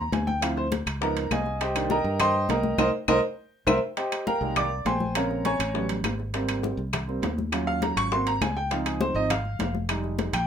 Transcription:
0.00 A#5
0.12 D2 G#5, high bongo, low bongo, high conga, high timbale, low timbale
0.27 G5, high bongo, high conga
0.41 F3 C4 E4 F5, high bongo, high conga, high timbale, claves
0.57 C5, high bongo, high conga
0.72 high bongo, high conga, high timbale, low timbale
0.86 C#2, high bongo, high conga, high timbale, claves
1.01 F3 B3 D#4 A#4 A#5, high bongo, high conga
1.16 high conga, high timbale
1.31 C2 G#4 D#5 F5 G#5, high bongo, low bongo, high conga, high timbale, low timbale, claves
1.46 high bongo, high conga
1.60 G4 C5 D#5 G5, high bongo, high conga, high timbale
1.75 D#3 A#3 D4, high bongo, high conga, high timbale, claves
1.90 A#4 D#5 G5 A#5, high bongo, high conga, low timbale
2.04 G2, high bongo, high conga
2.20 C5 D#5 G5 C6, high bongo, high conga, low conga, high timbale, claves
2.34 high conga
2.49 C2 A#4 D#5 G5 A#5, high bongo, low bongo, high conga, high timbale, low timbale
2.63 high bongo, high conga
2.78 C2 A#4 C5 D#5, low bongo, high conga, high timbale, claves
3.08 C2 A#4 C5 D#5, low bongo, high conga, high timbale, claves
3.67 C2 A#4 C5 E5, low bongo, high conga, high timbale, claves
3.97 G4 C5 D#5 G5, high bongo, high conga, high timbale
4.12 high bongo, high conga, high timbale, claves
4.27 A#4 F5 G5 A#5, high bongo, high conga, low timbale
4.41 C2 D#3 G3 G#3 A#3, high bongo, high conga
4.56 D5 D6, high bongo, high conga, low conga, high timbale, claves
4.71 high conga
4.85 A#1 C5 G5 G#5 C6, high bongo, low bongo, high conga, high timbale, low timbale
5.00 high bongo, high conga
5.15 C#3 G#3 C4 A#4 C#5 F5 A#5, high bongo, high timbale, claves
5.31 high bongo, high conga
5.45 C#5 G#5 A#5 C#6, high bongo, high conga, high timbale, low timbale
5.59 A1, high bongo, high conga, high timbale, claves
5.74 F#3 G3 B3 C#4, high bongo, high conga
5.89 high conga, high timbale
6.04 G#1, high bongo, low bongo, high conga, high timbale, low timbale, claves
6.19 high bongo, high conga
6.34 G3 A#3 C4, high bongo, high conga, high timbale
6.49 high bongo, high conga, high timbale, claves
6.63 high bongo, high conga, low timbale
6.77 C2, high bongo, high conga
6.93 high bongo, high conga, low conga, high timbale, claves
7.08 G3 A#3 C4, high conga
7.22 D#2, high bongo, low bongo, high conga, high timbale, low timbale
7.38 high bongo, high conga
7.52 F#3 C#4 F4, high bongo, high conga, high timbale, claves
7.67 F5, high bongo, high conga
7.82 A#5, high bongo, high conga, high timbale, low timbale
7.96 G#1 C#6, high bongo, high conga, high timbale, claves
8.11 A#3 C4 F#4 C6, high bongo, high conga
8.27 A#5, high conga, high timbale
8.41 C#2 G#5, high bongo, low bongo, high conga, high timbale, low timbale, claves
8.56 G5, high bongo, high conga
8.71 F3 C4 D#4 F5, high bongo, high conga, high timbale
8.85 G#4, high bongo, high conga, high timbale, claves
9.01 C5, high bongo, high conga, low timbale
9.14 G#1 F3 C4 D#4 D#5, high bongo, high conga
9.30 F5, high bongo, high conga, low conga, high timbale, claves
9.45 high conga
9.59 F1, high bongo, low bongo, high conga, high timbale, low timbale
9.75 high bongo, high conga
9.89 G3 G#3 D#4, high bongo, high conga, high timbale, claves
10.04 high bongo, high conga
10.19 high bongo, high conga, high timbale, low timbale
10.33 A#1 G5, high bongo, high conga, high timbale, claves

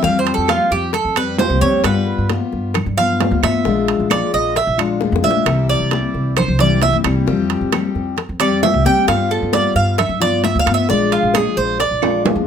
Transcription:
0.01 F2 F3 G3 C4 G4 F5, high bongo, high conga
0.19 C5
0.25 high bongo, high conga, high timbale
0.34 F2 A4
0.48 F3 G3 C4 F4 G4, high bongo, high conga, high timbale, claves
0.70 F2 G4, high bongo, high conga
0.93 A4, muted steel-string acoustic guitar stroke, high bongo, high conga, high timbale
1.05 F2
1.16 G3 C4 G4 B4, high conga, high timbale, claves
1.39 F3 G3 C4 G4 C5, high bongo, low bongo, high conga, low timbale
1.50 C2
1.61 F2 G3 C4 G4 C#5, high bongo, high conga
1.84 G2 G3 B3 F4 B4, high bongo, high conga, high timbale, claves
2.06 high bongo, high conga
2.18 G2
2.29 G3 B3 F4, high bongo, high conga, high timbale
2.52 G2, high bongo, high conga
2.74 muted steel-string acoustic guitar stroke, high bongo, high conga, low conga, high timbale, claves
2.86 G2
2.97 B3 F4 F5, high conga, low conga, high timbale
3.20 G3 B3 F4, high bongo, low bongo, high conga, high timbale, low timbale
3.31 D2
3.43 G2 B3 F4 E5, high bongo, high conga, high timbale, claves
3.65 A#1 F3 G#3 D4 F4, high bongo
3.88 high bongo, high timbale
4.00 A#1
4.10 F3 G#3 D4 F4 D5, high bongo, high conga, high timbale, claves
4.33 A#1 D#5, high bongo, high conga
4.55 E5, muted steel-string acoustic guitar stroke, high bongo, high conga, high timbale
4.67 A#1
4.78 G#3 D4 F4, high timbale, claves
5.01 F3 G#3 D4 F4, high bongo, high conga
5.12 F2, high bongo
5.23 A#1 G#3 D4 F4 E5, high conga
5.31 low bongo
5.46 C2 C3 E3 G3 C4 E4, high bongo, high conga, high timbale, claves
5.69 D5, high bongo, high conga
5.80 C2
5.91 E3 G3 C4 E4, high bongo, high conga, high timbale
6.14 C2, high bongo, high conga
6.37 C5, muted steel-string acoustic guitar stroke, high bongo, high conga, low conga, high timbale, claves
6.48 C2
6.59 E3 G3 C4 E4 D5, high conga, low conga, high timbale
6.81 E3 G3 C4 E4 E5, high bongo, low bongo, high conga, high timbale
6.93 G2
7.04 C2 E3 G3 C4 E4, high bongo, high conga, high timbale, claves
7.26 F2 F3 G3 C4 G4, high bongo, high conga
7.50 high bongo, high timbale
7.61 F2
7.72 F3 G3 C4 G4, high bongo, high conga, high timbale, claves
7.95 F2, high bongo, high conga
8.17 muted steel-string acoustic guitar stroke, high bongo, high conga, high timbale
8.29 F2
8.39 G3 C4 G4 D5, high conga, high timbale, claves
8.62 F3 G3 C4 G4 E5, high bongo, low bongo, high conga, low timbale
8.74 C2
8.85 D2 G3 C4 G4 G5, high bongo, high conga
9.07 G2 G3 B3 F4 F5, high bongo, high timbale, claves
9.31 A4, high bongo, high conga
9.42 G2
9.53 G3 B3 F4 D5, high bongo, high conga, high timbale
9.75 G2 F5, high bongo, high conga
9.98 E5, muted steel-string acoustic guitar stroke, high bongo, high conga, low conga, high timbale, claves
10.09 G2
10.20 B3 F4 D5, high conga, low conga, high timbale
10.44 G3 B3 F4 E5, high bongo, low bongo, high conga, high timbale
10.55 D2
10.59 F5
10.66 G2 B3 F4, high bongo, high conga, high timbale, claves
10.74 E5
10.89 A#1 F3 G#3 D4 F4 D5, high bongo
11.12 F4, high bongo, high timbale
11.23 A#1
11.34 F3 G#3 D4 F4 G#4, high bongo, high conga, high timbale, claves
11.57 A#1 C5, high bongo, high conga
11.79 D5, muted steel-string acoustic guitar stroke, high bongo, high conga, high timbale
11.91 A#1
12.02 G#3 D4 F4, high conga, high timbale, claves
12.25 F3 G#3 D4 F4, high bongo, low bongo, high conga, low timbale
12.36 F2

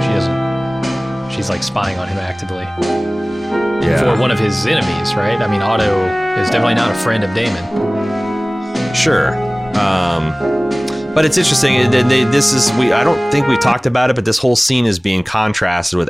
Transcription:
Already playing: C2 E3 G3 A#3 C4 E4 G4 A#4 C5 G5
0.83 brush sweep, snare, hi-hat pedal
1.51 snare
1.81 F2 F4 D#5 G5, brush sweep, snare
2.77 F3 G#3
2.82 C4, brush sweep, snare, hi-hat pedal
2.86 D#4 G5
3.51 G#3 A#3 C4 F4 A#4
3.81 C2 G#4, brush sweep, snare
4.81 G#4, brush sweep, snare, hi-hat pedal
5.48 G4, muted upright bass stroke
5.76 D#2 C#4 F#4 F5, brush sweep, snare
6.46 F#3 A#3 C#4 D#4
6.51 F5
6.77 D#4, brush sweep, snare, hi-hat pedal
7.45 snare
7.71 G#3 B3
7.75 G#1 C4 E4 G#4 E5 F#5, brush sweep
7.80 E4 F#4
8.75 B1 B4, brush sweep, snare, hi-hat pedal
9.25 G#4
9.70 C5 D#5 F5, brush sweep, snare
9.75 C#2
10.40 G#3 C4 C#4 D#4
10.44 F4
10.71 brush sweep, snare, hi-hat pedal
11.05 D#2
11.37 C2, snare
11.43 G4
11.68 G#1, brush sweep
11.74 G#4
12.67 brush sweep, snare, hi-hat pedal
12.72 G#4
13.40 A#4
13.65 C2 G3 C4 A#4 G5, brush sweep, snare

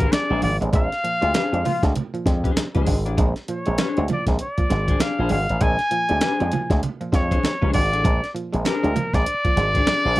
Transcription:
Already playing: A#4
0.00 D4 G#4 C5, kick, closed hi-hat
0.11 D4 G#4 D5, snare, closed hi-hat, high conga
0.30 A#1 G#3 C4 D4 G#4 C5
0.42 G#1 A#2 F3 D5, open hi-hat, high conga
0.61 A1 G#3 C4 D4, closed hi-hat
0.73 A#1 G#3 C4 D4 F5, kick, closed hi-hat, muted conga
0.92 snare, closed hi-hat
1.04 A#2 F3, closed hi-hat
1.21 D2 G#3 C4 D4 F4, closed hi-hat
1.34 D4 G#4 C5, snare, closed hi-hat, high conga
1.53 F2 G#3 C4 D4, closed hi-hat
1.65 A#2 F3 F4, open hi-hat, muted conga, low conga
1.83 D2 G#3 C4 D4, kick, snare, closed hi-hat
1.96 C4 D4, closed hi-hat, muted conga, low conga
2.14 A#2 F3, closed hi-hat
2.26 F2 G#3 C4 D4, kick, snare, closed hi-hat, muted conga
2.44 D4 G#4 C5, kick, closed hi-hat
2.56 C4 D4, snare, closed hi-hat, high conga
2.75 C#2 A#2 F3 D4 G#4 C5, kick, closed hi-hat
2.87 G#1 G#3 C4 D4, kick, open hi-hat, high conga
3.05 A1 D4 G#4 D5, closed hi-hat
3.18 A#1 G#3 C4 D4, kick, closed hi-hat, muted conga
3.36 snare, closed hi-hat
3.48 A#2 F3 C#5, closed hi-hat
3.66 A#1 G#3 C4 D4, closed hi-hat
3.78 D4 G#4 C5, snare, closed hi-hat, high conga
3.97 D2 G#3 C4 D4, closed hi-hat
4.08 A#2 F3 D5, closed hi-hat, muted conga, low conga
4.27 A#1 G#3 C4 D4, kick, snare, closed hi-hat
4.39 C4 D4 D5, closed hi-hat
4.58 A#2 F3, kick, closed hi-hat
4.70 G#1 G#3 C4 D4, snare, closed hi-hat, muted conga
4.88 D4 G#4 C5, kick, closed hi-hat
5.00 C4 D4 G#4 D5 F5, snare, closed hi-hat, high conga
5.19 A#1 A#2 F3 D4 G#4 C5
5.29 G#1 G#3 C4 D4 F5, open hi-hat, high conga
5.49 A1, closed hi-hat
5.61 A#1 G#3 C4 D4 G#5, kick, closed hi-hat, muted conga
5.79 snare, closed hi-hat
5.91 A#2 F3, closed hi-hat
6.09 D2 G#3 C4 D4, closed hi-hat
6.21 D4 G#4 C5, snare, closed hi-hat, high conga
6.40 F2 G#3 C4 D4, closed hi-hat
6.52 A#2 F3, closed hi-hat, muted conga, low conga
6.70 D2 G#3 C4 D4, kick, snare, closed hi-hat
6.82 C4 D4, closed hi-hat, low conga
7.01 A#2 F3, closed hi-hat
7.12 F2 G#3 C4 D4 C#5, kick, snare, closed hi-hat, muted conga
7.31 D4 G#4 C5, kick, closed hi-hat
7.43 C4 D4, snare, closed hi-hat, high conga
7.62 C#2 A#2 F3 D4 G#4 C5, kick
7.74 G#1 G#3 C4 D4 D5, kick, open hi-hat, high conga
7.92 A1 D4 G#4 D5, closed hi-hat
8.04 A#1 G#3 C4 D4, kick, closed hi-hat, muted conga
8.24 snare, closed hi-hat
8.35 A#2 F3, closed hi-hat
8.53 A#1 G#3 C4 D4, closed hi-hat
8.65 D4 G#4 A#4 C5, snare, closed hi-hat, high conga
8.83 D2 G#3 C4 D4, closed hi-hat
8.96 A#2 F3, closed hi-hat, muted conga, low conga
9.14 A#1 G#3 C4 D4 D5, kick, snare, closed hi-hat
9.26 C4 D4, closed hi-hat
9.45 A#2 F3, kick, closed hi-hat
9.56 G#1 G#3 C4 D4, snare, closed hi-hat, muted conga
9.75 D4 G#4 C5, kick, closed hi-hat
9.87 C4 D4 G#4 D5, snare, closed hi-hat, high conga
10.05 A#1 A#2 F3 D4 G#4 C5
10.16 G#3, open hi-hat

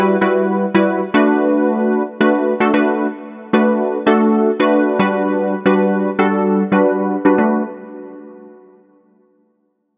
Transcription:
Already playing: G3 E4 F#4 B4
0.21 G3 E4 F#4 B4
0.74 G3 E4 F#4 B4
1.14 A3 D4 F#4 B4
2.20 A3 D4 F#4 B4
2.60 A3 D4 F#4 A4
2.74 A3 D4 F#4 B4
3.53 A3 D4 F#4 B4
4.06 A3 D4 F#4 A4
4.60 A3 D4 F#4 B4
4.99 G3 D4 F#4 B4
5.66 G3 D4 F#4 B4
6.19 G3 D4 F#4 A4
6.72 G3 D4 F#4 B4
7.25 G3 D4 F#4 B4
7.38 A3 D4 F#4 B4

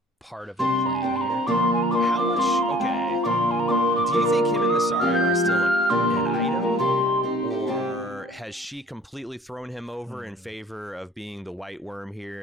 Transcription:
0.59 C3 G3 C4 D4 C5 C6
0.86 A#5
0.95 G#5
1.02 G3 C4 D4 C5 G5
1.16 C6
1.21 A#5
1.30 C4 D4 C5
1.47 A#2 D3 F3 A#3 D4 C5 D6
1.51 C6
1.73 G#5
1.82 A#5
1.91 F3 A#3 D4 C5 D6
1.95 C6
2.18 F3 A#3 D4 C5 D6
2.34 G#3 C4 F4 C5 D6
2.39 C6
2.62 A#5
2.71 G#5
2.80 G#3 C4 F4 C5 G5
2.93 A#5
3.08 C4 F4 C5
3.24 A#2 D3 F3 A#3 D4 A#4 C6 D6
3.51 G#5
3.60 A#5
3.68 F3 A#3 D4 A#4 C6 D6
3.96 D6
4.04 C6
4.12 A#2 D3 F3 A#3 D4 A#4 D6
4.25 A#5
4.56 F3 A#3 D4 A#4 D6
4.70 D#6
5.00 F3 G#3 C4 F4 G4 F6
5.14 G6
5.45 G#3 C4 F4 G4 G6
5.49 F6
5.89 A#2 D3 F3 A#3 D4 G4 C6
6.17 A#5
6.26 G#5
6.34 F3 A#3 D4 G4 G5
6.48 A#5
6.61 F3 A#3 D4 G4 A#5
6.79 C3 G3 C4 D#4 G4 C6
7.23 G3 C4 D#4 G4
7.50 C4 D#4 G4
7.67 C3 G3 C4 E4 G4

